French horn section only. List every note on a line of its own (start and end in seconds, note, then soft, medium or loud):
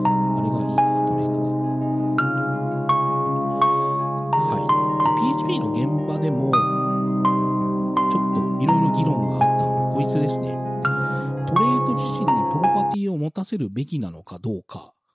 0.00 2.15 C3 medium
0.06 4.30 G#3 medium
0.06 2.17 D#4 medium
2.19 4.32 C#3 medium
2.19 4.32 F4 medium
4.36 6.50 D#2 medium
4.36 6.50 A#2 medium
4.36 8.66 G3 medium
6.52 10.81 C3 medium
6.52 8.67 D#4 medium
8.70 12.94 F3 medium
8.70 10.83 G#3 medium
10.84 12.94 C#2 medium
10.84 12.94 G#2 medium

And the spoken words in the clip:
あれがいいな、トレードが。はい。で、PHP の現場でも、ちょっといろいろ議論があったのがこいつですね。トレード自身にプロパティを持たせるべきなのかどうか